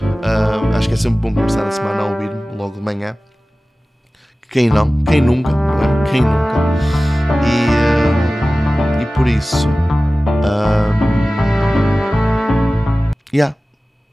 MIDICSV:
0, 0, Header, 1, 8, 480
1, 0, Start_track
1, 0, Key_signature, -1, "minor"
1, 0, Tempo, 741656
1, 1124, Time_signature, 4, 2, 24, 8
1, 8498, End_track
2, 0, Start_track
2, 0, Title_t, "Upright piano"
2, 0, Program_c, 0, 0
2, 0, Note_on_c, 0, 69, 84
2, 0, Note_on_c, 0, 73, 101
2, 67, Note_off_c, 0, 69, 0
2, 68, Note_off_c, 0, 73, 0
2, 397, Note_on_c, 0, 61, 87
2, 400, Note_on_c, 0, 64, 82
2, 402, Note_on_c, 0, 69, 78
2, 405, Note_on_c, 0, 73, 98
2, 544, Note_off_c, 0, 61, 0
2, 546, Note_off_c, 0, 64, 0
2, 547, Note_off_c, 0, 69, 0
2, 547, Note_off_c, 0, 73, 0
2, 557, Note_on_c, 0, 69, 24
2, 557, Note_on_c, 0, 73, 27
2, 592, Note_off_c, 0, 69, 0
2, 592, Note_off_c, 0, 73, 0
2, 879, Note_on_c, 0, 61, 96
2, 881, Note_on_c, 0, 64, 88
2, 884, Note_on_c, 0, 69, 76
2, 888, Note_on_c, 0, 73, 103
2, 1025, Note_off_c, 0, 61, 0
2, 1026, Note_off_c, 0, 64, 0
2, 1028, Note_off_c, 0, 69, 0
2, 1030, Note_off_c, 0, 73, 0
2, 3279, Note_on_c, 0, 62, 93
2, 3281, Note_on_c, 0, 65, 87
2, 3284, Note_on_c, 0, 69, 88
2, 3286, Note_on_c, 0, 74, 103
2, 3426, Note_off_c, 0, 62, 0
2, 3427, Note_off_c, 0, 65, 0
2, 3429, Note_off_c, 0, 69, 0
2, 3430, Note_off_c, 0, 74, 0
2, 3680, Note_on_c, 0, 69, 27
2, 3680, Note_on_c, 0, 74, 28
2, 3714, Note_off_c, 0, 69, 0
2, 3714, Note_off_c, 0, 74, 0
2, 3758, Note_on_c, 0, 62, 86
2, 3761, Note_on_c, 0, 65, 84
2, 3763, Note_on_c, 0, 69, 88
2, 3767, Note_on_c, 0, 74, 99
2, 3906, Note_off_c, 0, 62, 0
2, 3907, Note_off_c, 0, 65, 0
2, 3908, Note_off_c, 0, 69, 0
2, 3910, Note_off_c, 0, 74, 0
2, 4237, Note_on_c, 0, 62, 94
2, 4239, Note_on_c, 0, 65, 87
2, 4242, Note_on_c, 0, 69, 83
2, 4244, Note_on_c, 0, 74, 94
2, 4385, Note_off_c, 0, 62, 0
2, 4385, Note_off_c, 0, 69, 0
2, 4386, Note_off_c, 0, 65, 0
2, 4386, Note_off_c, 0, 74, 0
2, 4394, Note_on_c, 0, 69, 28
2, 4395, Note_on_c, 0, 74, 28
2, 4432, Note_off_c, 0, 69, 0
2, 4432, Note_off_c, 0, 74, 0
2, 4717, Note_on_c, 0, 62, 96
2, 4718, Note_on_c, 0, 65, 84
2, 4721, Note_on_c, 0, 69, 88
2, 4723, Note_on_c, 0, 74, 102
2, 4865, Note_off_c, 0, 62, 0
2, 4866, Note_off_c, 0, 65, 0
2, 4867, Note_off_c, 0, 69, 0
2, 4868, Note_off_c, 0, 74, 0
2, 5198, Note_on_c, 0, 62, 94
2, 5201, Note_on_c, 0, 65, 81
2, 5203, Note_on_c, 0, 69, 84
2, 5206, Note_on_c, 0, 74, 100
2, 5346, Note_off_c, 0, 62, 0
2, 5347, Note_off_c, 0, 65, 0
2, 5348, Note_off_c, 0, 69, 0
2, 5350, Note_off_c, 0, 74, 0
2, 5599, Note_on_c, 0, 69, 26
2, 5599, Note_on_c, 0, 74, 28
2, 5634, Note_off_c, 0, 69, 0
2, 5634, Note_off_c, 0, 74, 0
2, 5680, Note_on_c, 0, 62, 97
2, 5682, Note_on_c, 0, 65, 85
2, 5685, Note_on_c, 0, 69, 88
2, 5688, Note_on_c, 0, 74, 105
2, 5827, Note_off_c, 0, 62, 0
2, 5828, Note_off_c, 0, 65, 0
2, 5829, Note_off_c, 0, 69, 0
2, 5831, Note_off_c, 0, 74, 0
2, 6160, Note_on_c, 0, 62, 91
2, 6162, Note_on_c, 0, 65, 91
2, 6165, Note_on_c, 0, 69, 87
2, 6168, Note_on_c, 0, 74, 98
2, 6307, Note_off_c, 0, 62, 0
2, 6308, Note_off_c, 0, 65, 0
2, 6308, Note_off_c, 0, 74, 0
2, 6309, Note_off_c, 0, 69, 0
2, 6318, Note_on_c, 0, 74, 28
2, 6319, Note_on_c, 0, 69, 26
2, 6354, Note_off_c, 0, 69, 0
2, 6354, Note_off_c, 0, 74, 0
2, 6642, Note_on_c, 0, 62, 92
2, 6644, Note_on_c, 0, 65, 86
2, 6646, Note_on_c, 0, 69, 88
2, 6649, Note_on_c, 0, 74, 108
2, 6788, Note_off_c, 0, 62, 0
2, 6789, Note_off_c, 0, 65, 0
2, 6790, Note_off_c, 0, 69, 0
2, 6791, Note_off_c, 0, 74, 0
2, 7121, Note_on_c, 0, 61, 88
2, 7124, Note_on_c, 0, 64, 87
2, 7126, Note_on_c, 0, 69, 81
2, 7129, Note_on_c, 0, 73, 106
2, 7267, Note_off_c, 0, 61, 0
2, 7269, Note_off_c, 0, 64, 0
2, 7270, Note_off_c, 0, 69, 0
2, 7271, Note_off_c, 0, 73, 0
2, 7519, Note_on_c, 0, 69, 26
2, 7520, Note_on_c, 0, 73, 29
2, 7554, Note_off_c, 0, 69, 0
2, 7554, Note_off_c, 0, 73, 0
2, 7600, Note_on_c, 0, 61, 89
2, 7603, Note_on_c, 0, 64, 87
2, 7605, Note_on_c, 0, 69, 93
2, 7608, Note_on_c, 0, 73, 112
2, 7747, Note_off_c, 0, 61, 0
2, 7748, Note_off_c, 0, 64, 0
2, 7749, Note_off_c, 0, 69, 0
2, 7751, Note_off_c, 0, 73, 0
2, 8079, Note_on_c, 0, 61, 93
2, 8083, Note_on_c, 0, 64, 86
2, 8085, Note_on_c, 0, 69, 81
2, 8087, Note_on_c, 0, 73, 101
2, 8226, Note_off_c, 0, 61, 0
2, 8228, Note_off_c, 0, 64, 0
2, 8229, Note_off_c, 0, 69, 0
2, 8229, Note_off_c, 0, 73, 0
2, 8239, Note_on_c, 0, 69, 27
2, 8239, Note_on_c, 0, 73, 30
2, 8274, Note_off_c, 0, 69, 0
2, 8274, Note_off_c, 0, 73, 0
2, 8498, End_track
3, 0, Start_track
3, 0, Title_t, "Clean electric guitar"
3, 0, Program_c, 1, 27
3, 404, Note_on_c, 1, 57, 78
3, 409, Note_on_c, 1, 61, 84
3, 413, Note_on_c, 1, 64, 88
3, 532, Note_off_c, 1, 57, 0
3, 534, Note_off_c, 1, 61, 0
3, 536, Note_off_c, 1, 64, 0
3, 887, Note_on_c, 1, 57, 86
3, 892, Note_on_c, 1, 61, 86
3, 895, Note_on_c, 1, 64, 98
3, 1014, Note_off_c, 1, 57, 0
3, 1016, Note_off_c, 1, 61, 0
3, 1017, Note_off_c, 1, 64, 0
3, 3286, Note_on_c, 1, 57, 88
3, 3291, Note_on_c, 1, 62, 95
3, 3293, Note_on_c, 1, 65, 99
3, 3414, Note_off_c, 1, 57, 0
3, 3416, Note_off_c, 1, 62, 0
3, 3417, Note_off_c, 1, 65, 0
3, 3767, Note_on_c, 1, 57, 79
3, 3770, Note_on_c, 1, 62, 82
3, 3776, Note_on_c, 1, 65, 94
3, 3895, Note_off_c, 1, 57, 0
3, 3896, Note_off_c, 1, 62, 0
3, 3899, Note_off_c, 1, 65, 0
3, 4246, Note_on_c, 1, 57, 84
3, 4250, Note_on_c, 1, 62, 86
3, 4256, Note_on_c, 1, 65, 82
3, 4374, Note_off_c, 1, 57, 0
3, 4376, Note_off_c, 1, 62, 0
3, 4379, Note_off_c, 1, 65, 0
3, 4725, Note_on_c, 1, 57, 82
3, 4729, Note_on_c, 1, 62, 84
3, 4733, Note_on_c, 1, 65, 83
3, 4854, Note_off_c, 1, 57, 0
3, 4855, Note_off_c, 1, 62, 0
3, 4858, Note_off_c, 1, 65, 0
3, 5204, Note_on_c, 1, 57, 87
3, 5210, Note_on_c, 1, 62, 86
3, 5212, Note_on_c, 1, 65, 97
3, 5333, Note_off_c, 1, 57, 0
3, 5336, Note_off_c, 1, 62, 0
3, 5337, Note_off_c, 1, 65, 0
3, 5685, Note_on_c, 1, 57, 76
3, 5691, Note_on_c, 1, 62, 92
3, 5693, Note_on_c, 1, 65, 92
3, 5813, Note_off_c, 1, 57, 0
3, 5817, Note_off_c, 1, 62, 0
3, 5818, Note_off_c, 1, 65, 0
3, 6164, Note_on_c, 1, 57, 79
3, 6169, Note_on_c, 1, 62, 78
3, 6173, Note_on_c, 1, 65, 99
3, 6293, Note_off_c, 1, 57, 0
3, 6296, Note_off_c, 1, 62, 0
3, 6298, Note_off_c, 1, 65, 0
3, 6641, Note_on_c, 1, 57, 90
3, 6645, Note_on_c, 1, 62, 90
3, 6651, Note_on_c, 1, 65, 83
3, 6771, Note_off_c, 1, 57, 0
3, 6773, Note_off_c, 1, 62, 0
3, 6776, Note_off_c, 1, 65, 0
3, 7126, Note_on_c, 1, 57, 80
3, 7131, Note_on_c, 1, 61, 84
3, 7134, Note_on_c, 1, 64, 91
3, 7254, Note_off_c, 1, 57, 0
3, 7256, Note_off_c, 1, 61, 0
3, 7258, Note_off_c, 1, 64, 0
3, 7607, Note_on_c, 1, 57, 83
3, 7611, Note_on_c, 1, 61, 85
3, 7616, Note_on_c, 1, 64, 97
3, 7734, Note_off_c, 1, 57, 0
3, 7736, Note_off_c, 1, 61, 0
3, 7739, Note_off_c, 1, 64, 0
3, 8084, Note_on_c, 1, 57, 79
3, 8088, Note_on_c, 1, 61, 94
3, 8093, Note_on_c, 1, 64, 89
3, 8213, Note_off_c, 1, 57, 0
3, 8215, Note_off_c, 1, 61, 0
3, 8217, Note_off_c, 1, 64, 0
3, 8498, End_track
4, 0, Start_track
4, 0, Title_t, "Horn section"
4, 0, Program_c, 2, 61
4, 4004, Note_on_c, 2, 57, 86
4, 4005, Note_on_c, 2, 53, 78
4, 4005, Note_on_c, 2, 62, 99
4, 6619, Note_off_c, 2, 57, 0
4, 6620, Note_off_c, 2, 53, 0
4, 6620, Note_off_c, 2, 62, 0
4, 6883, Note_on_c, 2, 61, 90
4, 6884, Note_on_c, 2, 57, 89
4, 6884, Note_on_c, 2, 64, 97
4, 8498, Note_off_c, 2, 57, 0
4, 8498, Note_off_c, 2, 61, 0
4, 8498, Note_off_c, 2, 64, 0
4, 8498, End_track
5, 0, Start_track
5, 0, Title_t, "Trombone"
5, 0, Program_c, 3, 57
5, 0, Note_on_c, 3, 53, 74
5, 154, Note_off_c, 3, 53, 0
5, 176, Note_on_c, 3, 57, 92
5, 624, Note_off_c, 3, 57, 0
5, 892, Note_on_c, 3, 55, 113
5, 1823, Note_off_c, 3, 55, 0
5, 3533, Note_on_c, 3, 55, 95
5, 4013, Note_on_c, 3, 57, 113
5, 4023, Note_off_c, 3, 55, 0
5, 4489, Note_off_c, 3, 57, 0
5, 4730, Note_on_c, 3, 61, 93
5, 4951, Note_off_c, 3, 61, 0
5, 4968, Note_on_c, 3, 62, 123
5, 5421, Note_off_c, 3, 62, 0
5, 7372, Note_on_c, 3, 55, 98
5, 7849, Note_on_c, 3, 57, 118
5, 7859, Note_off_c, 3, 55, 0
5, 8327, Note_off_c, 3, 57, 0
5, 8498, End_track
6, 0, Start_track
6, 0, Title_t, "Clav"
6, 0, Program_c, 4, 7
6, 3047, Note_on_c, 4, 50, 80
6, 3165, Note_off_c, 4, 50, 0
6, 3284, Note_on_c, 4, 48, 75
6, 3403, Note_off_c, 4, 48, 0
6, 3525, Note_on_c, 4, 48, 73
6, 3643, Note_off_c, 4, 48, 0
6, 3681, Note_on_c, 4, 50, 71
6, 3745, Note_off_c, 4, 50, 0
6, 3763, Note_on_c, 4, 48, 82
6, 3882, Note_off_c, 4, 48, 0
6, 4005, Note_on_c, 4, 50, 84
6, 4123, Note_off_c, 4, 50, 0
6, 4244, Note_on_c, 4, 48, 83
6, 4363, Note_off_c, 4, 48, 0
6, 4488, Note_on_c, 4, 50, 75
6, 4605, Note_off_c, 4, 50, 0
6, 4725, Note_on_c, 4, 48, 80
6, 4843, Note_off_c, 4, 48, 0
6, 4967, Note_on_c, 4, 50, 80
6, 5085, Note_off_c, 4, 50, 0
6, 5210, Note_on_c, 4, 48, 87
6, 5327, Note_off_c, 4, 48, 0
6, 5449, Note_on_c, 4, 48, 86
6, 5566, Note_off_c, 4, 48, 0
6, 5606, Note_on_c, 4, 50, 72
6, 5669, Note_off_c, 4, 50, 0
6, 5691, Note_on_c, 4, 48, 83
6, 5807, Note_off_c, 4, 48, 0
6, 5930, Note_on_c, 4, 50, 81
6, 6046, Note_off_c, 4, 50, 0
6, 6166, Note_on_c, 4, 48, 79
6, 6284, Note_off_c, 4, 48, 0
6, 6406, Note_on_c, 4, 50, 85
6, 6524, Note_off_c, 4, 50, 0
6, 6645, Note_on_c, 4, 45, 82
6, 6763, Note_off_c, 4, 45, 0
6, 6889, Note_on_c, 4, 45, 82
6, 7006, Note_off_c, 4, 45, 0
6, 7129, Note_on_c, 4, 48, 80
6, 7246, Note_off_c, 4, 48, 0
6, 7366, Note_on_c, 4, 48, 73
6, 7484, Note_off_c, 4, 48, 0
6, 7521, Note_on_c, 4, 49, 72
6, 7585, Note_off_c, 4, 49, 0
6, 7607, Note_on_c, 4, 48, 86
6, 7724, Note_off_c, 4, 48, 0
6, 7847, Note_on_c, 4, 49, 83
6, 7964, Note_off_c, 4, 49, 0
6, 8083, Note_on_c, 4, 48, 81
6, 8202, Note_off_c, 4, 48, 0
6, 8326, Note_on_c, 4, 49, 84
6, 8444, Note_off_c, 4, 49, 0
6, 8498, End_track
7, 0, Start_track
7, 0, Title_t, "Fingered electric bass"
7, 0, Program_c, 5, 33
7, 0, Note_on_c, 5, 31, 78
7, 66, Note_off_c, 5, 31, 0
7, 168, Note_on_c, 5, 33, 94
7, 305, Note_off_c, 5, 33, 0
7, 409, Note_on_c, 5, 34, 88
7, 547, Note_off_c, 5, 34, 0
7, 563, Note_on_c, 5, 33, 82
7, 637, Note_off_c, 5, 33, 0
7, 648, Note_on_c, 5, 33, 93
7, 1002, Note_off_c, 5, 33, 0
7, 3052, Note_on_c, 5, 38, 105
7, 3264, Note_off_c, 5, 38, 0
7, 3292, Note_on_c, 5, 40, 87
7, 3429, Note_off_c, 5, 40, 0
7, 3533, Note_on_c, 5, 38, 80
7, 3745, Note_off_c, 5, 38, 0
7, 3772, Note_on_c, 5, 37, 90
7, 3909, Note_off_c, 5, 37, 0
7, 4014, Note_on_c, 5, 38, 98
7, 4150, Note_off_c, 5, 38, 0
7, 4249, Note_on_c, 5, 40, 100
7, 4387, Note_off_c, 5, 40, 0
7, 4406, Note_on_c, 5, 38, 90
7, 4480, Note_off_c, 5, 38, 0
7, 4488, Note_on_c, 5, 38, 92
7, 4843, Note_off_c, 5, 38, 0
7, 4969, Note_on_c, 5, 38, 102
7, 5183, Note_off_c, 5, 38, 0
7, 5211, Note_on_c, 5, 40, 90
7, 5348, Note_off_c, 5, 40, 0
7, 5448, Note_on_c, 5, 38, 91
7, 5802, Note_off_c, 5, 38, 0
7, 5932, Note_on_c, 5, 37, 101
7, 6069, Note_off_c, 5, 37, 0
7, 6171, Note_on_c, 5, 38, 94
7, 6309, Note_off_c, 5, 38, 0
7, 6328, Note_on_c, 5, 40, 86
7, 6401, Note_off_c, 5, 40, 0
7, 6415, Note_on_c, 5, 38, 96
7, 6766, Note_off_c, 5, 38, 0
7, 6893, Note_on_c, 5, 33, 111
7, 7105, Note_off_c, 5, 33, 0
7, 7135, Note_on_c, 5, 34, 87
7, 7270, Note_off_c, 5, 34, 0
7, 7373, Note_on_c, 5, 33, 94
7, 7585, Note_off_c, 5, 33, 0
7, 7610, Note_on_c, 5, 31, 87
7, 7748, Note_off_c, 5, 31, 0
7, 7849, Note_on_c, 5, 33, 102
7, 7987, Note_off_c, 5, 33, 0
7, 8089, Note_on_c, 5, 34, 94
7, 8227, Note_off_c, 5, 34, 0
7, 8240, Note_on_c, 5, 33, 89
7, 8316, Note_off_c, 5, 33, 0
7, 8327, Note_on_c, 5, 33, 93
7, 8498, Note_off_c, 5, 33, 0
7, 8498, End_track
8, 0, Start_track
8, 0, Title_t, "Muted clean electric guitar strokes"
8, 6560, Note_on_c, 9, 29, 50
8, 6625, Note_off_c, 9, 29, 0
8, 8498, End_track
0, 0, End_of_file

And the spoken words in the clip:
Uh, acho que é sempre bom começar a semana a ouvir-me logo de manhã. Quem não? Quem nunca, não é? Quem nunca? E, um, e por isso, um, yeah,